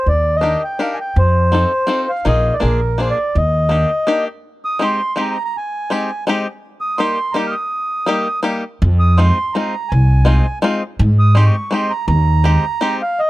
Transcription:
0.06 D#2 D5
0.36 D#5
0.41 D4 D#4 G4 A#4
0.64 G5
0.79 D4 D#4 G4 A#4 F5
0.94 G#5
1.00 G5
1.16 F2 C5
1.52 C4 D#4 F4 A4
1.87 C4 D#4 F4 A4
2.09 F5
2.25 A#1 A#3 D#4 F4 G#4 D#5
2.54 D5
2.60 A#1 A#3 D4 F4 G#4 A#4
2.98 A#3 D4 F4 G#4 C5
3.10 D5
3.35 D#2 D#5
3.69 A#3 D4 D#4 G4
4.07 A#3 D4 D#4 G4
4.65 D#6
4.79 G#3 C4 D#4 G4
4.83 C6
5.16 G#3 C4 D#4 G4
5.20 A#5
5.31 A#5
5.45 A#5
5.57 G#5
5.90 G#3 C4 D#4 G4
6.27 G#3 C4 D#4 G4
6.81 D#6
6.98 G3 A#3 D#4 G4 C6
7.32 G3 A#3 D#4 A#5
7.36 G4
7.47 D#6 F6
8.06 G3 A#3 D#4 G4
8.43 G3 A#3 D#4 G4
8.82 F2
9.00 D#6
9.18 G#3 C4 D#4 F4 C6
9.53 G#3 C4 D#4 F4 A#5
9.89 C2 G#5
10.25 G#3 C4 D#4 F4
10.62 G#3 C4 D#4 F4
10.99 G#2
11.19 D#6
11.35 G#3 C4 D#4 G4 C6
11.46 C#6
11.71 G#3 C4 D#4 G4 C6
11.91 A#5
12.08 D#2 A#5
12.44 G#3 C4 D#4 G4
12.81 G#3 C4 D#4 G4
13.02 F5
13.20 D#5

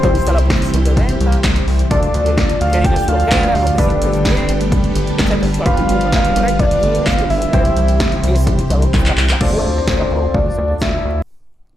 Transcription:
Already playing: G3 C5
0.03 C2 C3 E3 C4 E4 G4 C5, kick, closed hi-hat
0.15 closed hi-hat
0.27 C2, closed hi-hat
0.38 closed hi-hat
0.50 kick, snare, closed hi-hat
0.62 closed hi-hat
0.74 C2, closed hi-hat
0.86 closed hi-hat
0.97 kick, closed hi-hat
1.09 closed hi-hat
1.21 C2, closed hi-hat
1.32 closed hi-hat
1.44 C2, kick, snare, clap, closed hi-hat
1.56 closed hi-hat
1.67 C2, open hi-hat
1.79 closed hi-hat
1.91 D2 D3 F3 A3 D4 F4 A4 D5, kick, closed hi-hat
2.03 closed hi-hat
2.14 D2, closed hi-hat
2.26 closed hi-hat
2.38 kick, snare, closed hi-hat
2.49 closed hi-hat
2.61 D2 F5, closed hi-hat
2.73 closed hi-hat
2.84 G5, kick, closed hi-hat
2.96 closed hi-hat
3.08 D2 F5, closed hi-hat
3.20 closed hi-hat
3.31 D2, kick, snare, clap, closed hi-hat
3.43 closed hi-hat
3.55 D2, open hi-hat
3.67 closed hi-hat
3.78 G1 G3 B3 D4 G4 A4 B4 D5, kick, closed hi-hat
3.90 closed hi-hat
4.02 G1, closed hi-hat
4.13 closed hi-hat
4.25 kick, snare, closed hi-hat
4.37 closed hi-hat
4.49 G1, closed hi-hat
4.61 closed hi-hat
4.72 kick, closed hi-hat
4.84 closed hi-hat
4.95 G1, closed hi-hat
5.07 closed hi-hat
5.19 G1, kick, snare, clap, closed hi-hat
5.31 closed hi-hat
5.43 G1, open hi-hat
5.54 closed hi-hat
5.66 G1 F3 B3 D4 F4 G4 B4 F5, kick, closed hi-hat
5.77 closed hi-hat
5.89 G1, closed hi-hat
6.01 closed hi-hat
6.12 kick, snare, closed hi-hat
6.25 closed hi-hat
6.36 G1, closed hi-hat
6.48 closed hi-hat
6.59 D5, kick, closed hi-hat
6.71 closed hi-hat
6.83 G1, closed hi-hat
6.95 closed hi-hat
7.06 G1 F5, kick, snare, clap, closed hi-hat
7.18 closed hi-hat
7.30 G1 E5, open hi-hat
7.42 closed hi-hat
7.53 C2 C3 E3 C4 E4 G4 C5, kick, closed hi-hat
7.65 closed hi-hat
7.77 C2, closed hi-hat
7.88 closed hi-hat
8.00 kick, snare, closed hi-hat
8.12 closed hi-hat
8.23 C2, closed hi-hat
8.36 closed hi-hat
8.47 kick, closed hi-hat
8.59 closed hi-hat
8.70 C2, closed hi-hat
8.82 closed hi-hat
8.94 C2, kick, clap, closed hi-hat
9.06 clap, closed hi-hat
9.17 C2, clap, open hi-hat
9.29 clap, closed hi-hat
9.41 D2 D4 F4 A4 C5 D5, kick, crash
9.64 D2
9.88 D2, kick, snare
10.11 D2
10.34 D2 D5, kick
10.58 D2
10.81 D2 E5, kick, snare
11.05 D2

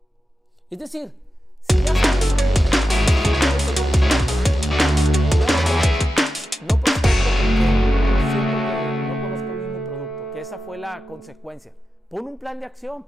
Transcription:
1.69 F#1 F#4, kick, closed hi-hat, ride
1.78 ride
1.87 F#4, closed hi-hat, ride
1.95 A3 F#4 C#5
2.04 F#4, snare, closed hi-hat, ride
2.13 snare, closed hi-hat
2.21 A4, snare, open hi-hat, ride
2.30 closed hi-hat
2.38 C#5, closed hi-hat, ride
2.56 F#1, kick, snare, closed hi-hat, ride
2.65 snare
2.73 G#1 F#4, snare, closed hi-hat, ride
2.82 closed hi-hat, ride
2.90 G#3 E4 F#4 C#5, snare, open hi-hat, ride
2.99 ride
3.07 F#4, kick, closed hi-hat, ride
3.16 snare
3.25 C#2 G#4, kick, closed hi-hat, ride
3.33 G#3 E4 C#5, snare
3.42 C#5, snare, closed hi-hat, ride
3.51 closed hi-hat
3.59 open hi-hat, ride
3.68 snare, closed hi-hat
3.76 C#2 F#4, closed hi-hat, ride
3.94 F#4, kick, snare, closed hi-hat, ride
4.02 G#3 E4 C#5
4.11 B1 F#4, snare, closed hi-hat, ride
4.20 kick, snare, closed hi-hat
4.27 G#4, snare, open hi-hat, ride
4.37 snare
4.45 D2 D3 A3 F#4 C#5, kick, closed hi-hat, ride
4.53 ride
4.63 closed hi-hat, ride
4.71 A3 F#4 D5
4.79 F#4, snare, closed hi-hat, ride
4.89 snare, closed hi-hat
4.96 F#4, snare, open hi-hat, ride
5.06 closed hi-hat
5.13 F#4, closed hi-hat, ride
5.31 D2 A4, kick, snare, closed hi-hat, ride
5.40 snare
5.48 E2 C#5, snare, closed hi-hat, ride
5.57 closed hi-hat, ride
5.65 B3 G#4 E5, snare, open hi-hat, ride
5.74 ride
5.83 kick, closed hi-hat
6.00 kick, closed hi-hat
6.18 snare, closed hi-hat
6.26 closed hi-hat
6.35 open hi-hat
6.44 closed hi-hat
6.52 closed hi-hat
6.70 kick, closed hi-hat
6.87 snare, closed hi-hat
6.95 kick, closed hi-hat
7.04 F#1 C#3 A3 F#4 C#5, kick, crash

